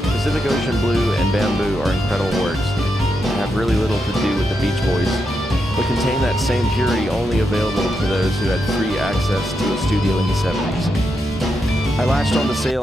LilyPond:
<<
  \new Staff \with { instrumentName = "Lead electric guitar" } { \time 4/4 \key g \mixolydian \tempo 4 = 132 f''4 g''8 f''8 d''8 bes'8 g'8 r8 | f''4 g''8 f''8 d''8 bes'8 g'8 r8 | r8 c''8 d''8 g''2 d''8 | cis''8 bes'2. r8 |
r8 d''8 d''8 g''2 d''8 | d''8 b'2. r8 | r4 \tuplet 3/2 { r4 d'''8 cis'''8 c'''8 bes''8 f''8 d''8 c''8 } | }
  \new Staff \with { instrumentName = "Lead electric guitar" } { \time 4/4 \key g \mixolydian d''4 d''8 d''8 b'8 f'8 d'8 r8 | d''4 d''8 d''8 b'8 f'8 d'8 r8 | r8 a'8 bes'8 e''2 bes'8 | bes'8 g'2. r8 |
r8 b'8 b'8 d''2 b'8 | b'8 g'2. r8 | r4 \tuplet 3/2 { r4 b''8 a''8 a''8 fis''8 c''8 b'8 a'8 } | }
  \new Staff \with { instrumentName = "Overdriven electric guitar" } { \clef bass \time 4/4 \key g \mixolydian <g, d>8 <g, d>8 <g, e>8 <g, d>8 <g, d>8 <g, d>8 <g, d>8 <g, d>8 | <g, d>8 <g, d>8 <g, e>8 <g, d>8 <g, d>8 <g, d>8 <g, d>8 <g, d>8 | <c g>8 <c g>8 <c a>8 <c g>8 <c g>8 <c g>8 <c g>8 <c g>8 | <cis gis>8 <cis gis>8 <cis bes>8 <cis gis>8 <cis gis>8 <cis gis>8 <cis gis>8 <cis gis>8 |
<g, d>8 <g, d>8 <g, e>8 <g, d>8 <g, d>8 <g, d>8 <g, d>8 <g, d>8 | <g, d>8 <g, d>8 <g, e>8 <g, d>8 <g, d>8 <g, d>8 <g, d>8 <g, d>8 | <d a>8 <d a>8 <d b>8 <d a>8 <d a>8 <d a>8 <d a>8 <d a>8 | }
  \new Staff \with { instrumentName = "Fingered electric bass" } { \clef bass \time 4/4 \key g \mixolydian g,,8 g,,8 g,,8 g,,8 g,8 g,,8 g,,8 g,,8 | g,,8 g,,8 g,,8 g,,8 g,8 g,,8 g,,8 b,,8 | c,8 c,8 c,8 c,8 c8 c,8 c,8 d,8 | cis,8 cis,8 cis,8 cis,8 cis8 cis,8 cis,8 a,,8 |
g,,8 g,,8 g,,8 g,,8 g,8 g,,8 g,,8 g,,8 | g,,8 g,,8 g,,8 g,,8 g,8 g,,8 g,,8 g,,8 | d,8 d,8 d,8 d,8 d8 d,8 d,8 d,8 | }
  \new DrumStaff \with { instrumentName = "Drums" } \drummode { \time 4/4 <hho bd>8 <hho sn>8 <hho sn>8 <hho bd>8 <hho bd>8 <hho bd>8 <hho sn>8 hho8 | <hho bd>8 <hho sn>8 <hho sn>8 <hho bd>8 <hho bd>8 <hho bd>8 <hho sn>8 hho8 | <hho bd>8 <hho sn>8 <hho sn>8 <hho bd>16 sn16 <hho bd>8 <hho bd>8 <hho sn>8 hho8 | <hho bd>8 <hho sn>8 <hho sn>8 <hho bd>16 sn16 <hho bd>8 <hho bd>8 <hho sn>8 hho8 |
<hho bd>8 hho8 <hho sn>8 <hho bd>16 sn16 <hho bd>8 <hho bd>8 <hho sn>8 hho8 | <hho bd>8 <hho sn>8 <hho sn>8 <hho bd>8 <hho bd>8 <hho bd>8 sn16 tommh16 toml16 tomfh16 | <hho bd>8 hho8 <hho sn>8 <hho bd>16 sn16 <hho bd>8 <hho bd>8 <hho sn>8 hho8 | }
>>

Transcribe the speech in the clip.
Pacific Ocean Blue and Bamboo are incredible works that have really little to do with the Beach Boys, but contain that same purity only available to those who had free access to a studio in the 70s. I latched on to Sail